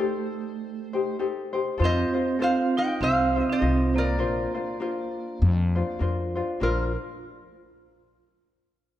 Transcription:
Already playing: vibraphone A3, resonator guitar played with a steel bar A4 C5
0.00 ukulele D#4 G4 A4 C5
0.93 ukulele D#4 G4 C5
1.19 ukulele D#4 G4 A4 C5
1.53 ukulele D#4 G4 C5
1.78 upright bass F2, ukulele D#4 F4 A4 C5
1.82 vibraphone C4, resonator guitar played with a steel bar C5 D#5
2.14 ukulele D#4 F4 C5
2.39 vibraphone C4, ukulele D#4 F4 A4 C5, resonator guitar played with a steel bar C5
2.44 resonator guitar played with a steel bar F5
2.77 vibraphone D#4, resonator guitar played with a steel bar D#5 G5
3.01 upright bass C2, vibraphone C4, resonator guitar played with a steel bar C5 F5
3.36 ukulele D#4 F4 C5
3.49 vibraphone C4, resonator guitar played with a steel bar C5 D#5
3.60 upright bass C2, ukulele D#4 F4 A4 C5
3.94 vibraphone A#3, ukulele D#4 F4 C5, resonator guitar played with a steel bar D5
3.99 resonator guitar played with a steel bar A#4
4.18 upright bass A#1, ukulele D4 F4 A#4 C5
4.54 ukulele D4 F4 C5
4.80 ukulele D4 F4 A#4 C5
5.42 upright bass F2
5.75 ukulele D4 F4 C5
5.99 upright bass F2, ukulele D4 F4 A#4 C5
6.35 ukulele D4 F4 C5
6.60 upright bass A#1, ukulele D4 F4 A#4 C5, vibraphone F4, resonator guitar played with a steel bar A#4

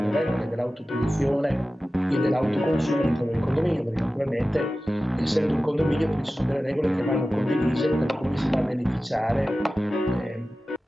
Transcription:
0.11 clean electric guitar D#4 F#4 C#5
0.28 picked electric bass B1
0.89 clean electric guitar D#4 F#4 B4
1.02 picked electric bass G#1
1.50 picked electric bass B1
1.81 muted picked electric bass stroke
1.95 picked electric bass F#2
2.12 clean electric guitar D#4 F#4 B4
2.26 muted picked electric bass stroke
2.43 picked electric bass G#2
2.56 clean electric guitar D#4 F#4 C#5
2.73 picked electric bass D#2
2.87 clean electric guitar D#4 F#4 C#5, muted picked electric bass stroke
3.04 picked electric bass D#2
3.34 picked electric bass F#1
3.48 picked electric bass G#1
3.96 picked electric bass B1
4.26 muted picked electric bass stroke
4.40 picked electric bass G#1
4.57 clean electric guitar D#4 F#4 B4
4.88 picked electric bass G#2
5.01 picked electric bass B1
5.18 picked electric bass D#2
5.31 picked electric bass G#2
5.48 picked electric bass D#2
5.79 picked electric bass F#1, clean electric guitar D#4 F#4 B4
5.92 picked electric bass G#1
6.40 picked electric bass B1
6.71 muted picked electric bass stroke
6.84 picked electric bass F#2
7.01 clean electric guitar D#4 F#4 B4
7.15 muted picked electric bass stroke
7.31 picked electric bass G#2
7.46 clean electric guitar D#4 F#4 C#5
7.62 picked electric bass D#2
7.76 clean electric guitar D#4 F#4 C#5, muted picked electric bass stroke
7.93 picked electric bass D#2
8.24 picked electric bass F#1
8.38 picked electric bass G#1
8.85 picked electric bass B1
9.16 muted picked electric bass stroke
9.29 picked electric bass G#1
9.46 clean electric guitar D#4 F#4 B4
9.60 muted picked electric bass stroke
9.77 picked electric bass G#2
9.91 clean electric guitar D#4 F#4 C#5
10.07 picked electric bass B1
10.68 clean electric guitar D#4 F#4 B4

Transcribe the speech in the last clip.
le regole dell'autoproduzione e dell'autoconsumo all'interno del condominio, perché naturalmente essendo un condominio poi ci sono delle regole che vanno condivise per come si va a beneficiare eh,